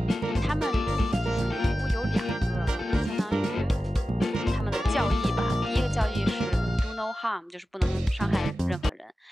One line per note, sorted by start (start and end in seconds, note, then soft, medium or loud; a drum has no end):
0.00 6.75 G3 medium
0.00 6.75 A#3 medium
0.00 6.75 F4 medium
0.00 6.75 A#4 medium
0.09 0.21 A#3 medium
0.09 0.21 F4 medium
0.09 0.20 A4 medium
0.09 snare loud
0.09 closed hi-hat medium
0.09 muted conga soft
0.22 0.30 F3 medium
0.22 0.38 A#3 medium
0.22 0.31 D4 medium
0.22 0.38 F4 medium
0.22 0.37 A4 medium
0.22 0.30 A#4 loud
0.22 muted conga soft
0.22 high conga medium
0.22 low conga medium
0.35 0.58 G#1 loud
0.35 0.44 C5 medium
0.35 kick medium
0.35 closed hi-hat medium
0.49 closed hi-hat medium
0.49 low conga medium
0.61 0.69 F3 medium
0.61 0.69 D4 medium
0.61 0.69 A#4 medium
0.61 1.12 D5 medium
0.61 snare soft
0.61 closed hi-hat medium
0.73 0.90 A#3 medium
0.73 0.89 F4 medium
0.73 0.89 A4 medium
0.73 muted picked electric bass stroke soft
0.73 kick medium
0.73 muted conga soft
0.86 0.99 G1 medium
0.86 0.95 F3 medium
0.86 0.95 D4 medium
0.86 0.95 A#4 medium
0.86 open hi-hat medium
0.98 1.12 A#3 medium
0.98 1.11 F4 medium
0.98 1.11 A4 medium
0.98 kick loud
0.98 high conga medium
1.13 1.36 A#1 medium
1.13 1.52 F5 loud
1.13 snare loud
1.13 closed hi-hat loud
1.26 1.62 F3 medium
1.26 1.62 D4 medium
1.26 1.63 A#4 loud
1.26 high conga medium
1.38 1.50 A#1 medium
1.38 snare soft
1.38 closed hi-hat medium
1.38 high conga medium
1.38 low conga medium
1.50 1.72 A#3 medium
1.50 1.72 F4 medium
1.50 1.71 A#4 medium
1.50 3.02 G5 loud
1.64 1.87 G1 medium
1.64 kick loud
1.64 closed hi-hat medium
1.64 muted conga soft
1.78 snare soft
1.90 kick loud
1.90 closed hi-hat medium
2.04 2.15 G#1 medium
2.04 high conga medium
2.14 2.30 A#3 medium
2.14 2.31 F4 loud
2.14 2.31 A#4 loud
2.14 snare loud
2.14 closed hi-hat medium
2.14 muted conga soft
2.29 2.37 F3 medium
2.29 2.37 D4 medium
2.29 2.37 A#4 medium
2.29 muted conga soft
2.29 high conga medium
2.29 low conga medium
2.42 2.65 A#1 medium
2.42 kick medium
2.42 closed hi-hat medium
2.55 low conga medium
2.67 2.75 F3 medium
2.67 2.75 D4 medium
2.67 2.75 A#4 loud
2.67 kick medium
2.67 snare soft
2.67 closed hi-hat medium
2.67 muted conga soft
2.79 2.96 A#3 medium
2.79 2.95 F4 medium
2.79 2.95 A4 medium
2.79 muted picked electric bass stroke soft
2.93 3.05 D2 medium
2.93 3.02 F3 medium
2.93 3.01 D4 medium
2.93 3.01 A#4 medium
2.93 kick medium
2.93 open hi-hat medium
3.05 3.18 A#3 medium
3.05 3.18 F4 medium
3.05 3.17 A#4 medium
3.05 snare soft
3.05 high conga medium
3.18 snare loud
3.18 closed hi-hat loud
3.31 3.43 G2 loud
3.31 3.68 F3 medium
3.31 3.68 D4 loud
3.31 3.68 A#4 loud
3.31 muted conga soft
3.31 high conga medium
3.44 3.59 A#3 medium
3.44 3.60 F4 medium
3.44 3.60 A4 medium
3.44 snare soft
3.44 closed hi-hat medium
3.44 high conga medium
3.44 low conga medium
3.57 3.70 F#1 medium
3.70 3.93 G1 loud
3.70 kick loud
3.70 closed hi-hat medium
3.70 cowbell medium
3.83 snare soft
3.95 kick medium
3.95 closed hi-hat medium
3.95 cowbell medium
4.09 4.20 A#1 medium
4.09 high conga medium
4.21 4.33 A#3 medium
4.21 4.33 F4 medium
4.21 4.32 A4 medium
4.21 snare loud
4.21 closed hi-hat medium
4.21 cowbell medium
4.21 muted conga soft
4.33 4.42 F3 medium
4.33 4.50 A#3 medium
4.33 4.42 D4 medium
4.33 4.50 F4 medium
4.33 4.49 A4 medium
4.33 4.42 A#4 loud
4.33 muted conga soft
4.33 high conga medium
4.33 low conga medium
4.47 4.70 G#1 medium
4.47 4.54 C5 medium
4.47 kick medium
4.47 closed hi-hat medium
4.60 low conga medium
4.72 4.80 F3 medium
4.72 4.80 D4 medium
4.72 4.80 A#4 loud
4.72 5.66 D5 medium
4.72 snare soft
4.72 closed hi-hat medium
4.72 cowbell medium
4.85 5.06 A#3 medium
4.85 5.06 F4 medium
4.85 5.05 A4 medium
4.85 muted picked electric bass stroke soft
4.85 kick medium
4.85 muted conga soft
4.98 5.10 G1 medium
4.98 5.07 F3 medium
4.98 5.07 D4 loud
4.98 5.07 A#4 medium
4.98 open hi-hat medium
5.10 5.24 A#3 medium
5.10 5.23 F4 medium
5.10 5.23 A4 medium
5.10 kick medium
5.10 high conga medium
5.24 5.47 A#1 medium
5.24 snare loud
5.24 closed hi-hat medium
5.24 cowbell medium
5.24 muted conga soft
5.37 5.74 F3 loud
5.37 5.74 D4 medium
5.37 5.74 A#4 loud
5.37 muted conga soft
5.37 high conga medium
5.50 5.62 A#1 medium
5.50 snare soft
5.50 closed hi-hat medium
5.50 high conga medium
5.50 low conga medium
5.62 5.79 A#3 medium
5.62 5.78 F4 medium
5.62 5.78 A#4 medium
5.62 7.27 F5 loud
5.75 5.99 G1 loud
5.75 kick loud
5.75 closed hi-hat medium
5.75 cowbell medium
5.75 muted conga soft
5.89 snare soft
5.89 muted conga soft
6.01 kick medium
6.01 closed hi-hat medium
6.01 cowbell medium
6.15 6.26 G#1 medium
6.15 closed hi-hat medium
6.15 high conga medium
6.27 6.42 A#3 medium
6.27 6.43 F4 medium
6.27 6.43 A#4 loud
6.27 snare loud
6.27 closed hi-hat medium
6.27 cowbell medium
6.27 muted conga soft
6.40 6.48 F3 medium
6.40 6.48 D4 medium
6.40 6.48 A#4 loud
6.40 muted conga soft
6.40 high conga medium
6.40 low conga medium
6.53 6.76 A#1 medium
6.53 kick medium
6.53 closed hi-hat medium
6.67 low conga medium
6.78 kick loud
6.78 crash medium
7.82 8.05 F1 loud
7.82 kick loud
7.82 crash loud
7.82 cowbell medium
7.82 muted conga soft
7.95 snare soft
7.95 closed hi-hat soft
7.95 muted conga soft
8.07 kick loud
8.07 closed hi-hat medium
8.21 8.32 A1 medium
8.21 closed hi-hat medium
8.21 high conga medium
8.33 8.45 F1 medium
8.33 8.48 D#4 medium
8.33 8.48 A4 loud
8.33 8.49 D5 loud
8.33 snare loud
8.33 cowbell medium
8.33 muted conga soft
8.46 closed hi-hat soft
8.46 muted conga soft
8.46 high conga medium
8.46 low conga loud
8.59 8.71 F2 loud
8.59 closed hi-hat medium
8.72 closed hi-hat medium
8.72 low conga medium
8.83 8.89 D#4 medium
8.83 8.89 A4 medium
8.83 8.89 D5 medium
8.83 kick medium
8.83 snare soft
8.83 closed hi-hat medium
8.83 cowbell medium
8.83 muted conga soft
8.83 high conga medium